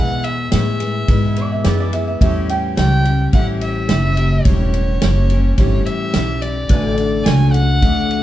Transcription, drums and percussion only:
0.24 ride
0.52 snare, ride
0.80 ride
1.08 kick, ride
1.36 ride
1.64 snare, ride
1.93 ride
2.21 kick, ride
2.49 ride
2.77 snare, ride
3.05 ride
3.33 kick, ride
3.61 ride
3.89 snare, ride
4.17 ride
4.45 kick, ride
4.74 ride
5.02 snare, ride
5.30 ride
5.58 kick, ride
5.86 ride
6.14 snare, ride
6.42 ride
6.69 kick, ride
6.98 ride
7.26 snare, ride
7.54 ride
7.82 kick, ride
8.11 ride

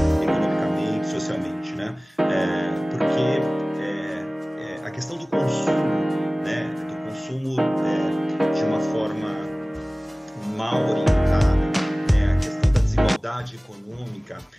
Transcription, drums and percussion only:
11.08 kick, closed hi-hat
11.41 kick, closed hi-hat
11.75 snare, clap, closed hi-hat
12.09 kick, closed hi-hat
12.42 closed hi-hat
12.63 kick, closed hi-hat
12.76 kick, closed hi-hat
13.10 snare, clap, closed hi-hat

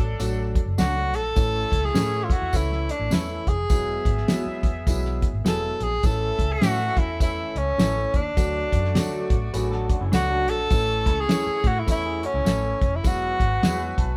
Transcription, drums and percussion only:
0.20 closed hi-hat, tambourine
0.55 kick, closed hi-hat
0.78 snare, closed hi-hat, tambourine
1.14 closed hi-hat
1.36 kick, closed hi-hat, tambourine
1.72 kick, closed hi-hat
1.85 snare
1.95 snare, closed hi-hat, tambourine
2.30 kick, closed hi-hat
2.53 kick, closed hi-hat, tambourine
2.72 snare
2.89 closed hi-hat
3.11 snare, closed hi-hat, tambourine
3.47 kick, closed hi-hat
3.70 kick, closed hi-hat, tambourine
4.05 kick, closed hi-hat
4.17 snare
4.28 snare, closed hi-hat, tambourine
4.63 kick, closed hi-hat
4.87 kick, closed hi-hat, tambourine
5.05 snare
5.22 kick, closed hi-hat
5.46 snare, closed hi-hat, tambourine
5.80 closed hi-hat
6.03 kick, closed hi-hat, tambourine
6.39 kick, closed hi-hat
6.62 snare, closed hi-hat, tambourine
6.97 kick, closed hi-hat
7.20 kick, closed hi-hat, tambourine
7.56 closed hi-hat
7.79 snare, closed hi-hat, tambourine
8.14 kick, closed hi-hat
8.37 kick, closed hi-hat, tambourine
8.72 kick, closed hi-hat
8.85 snare
8.95 snare, closed hi-hat, tambourine
9.30 kick, closed hi-hat
9.54 closed hi-hat, tambourine
9.72 snare
9.89 kick, closed hi-hat
10.13 snare, closed hi-hat, tambourine
10.48 closed hi-hat
10.70 kick, closed hi-hat, tambourine
11.06 kick, closed hi-hat
11.29 snare, closed hi-hat, tambourine
11.64 kick, closed hi-hat
11.88 kick, closed hi-hat, tambourine
12.23 closed hi-hat
12.46 snare, closed hi-hat, tambourine
12.81 kick, closed hi-hat
13.04 kick, closed hi-hat, tambourine
13.40 kick, closed hi-hat
13.63 snare, closed hi-hat, tambourine
13.98 kick, closed hi-hat

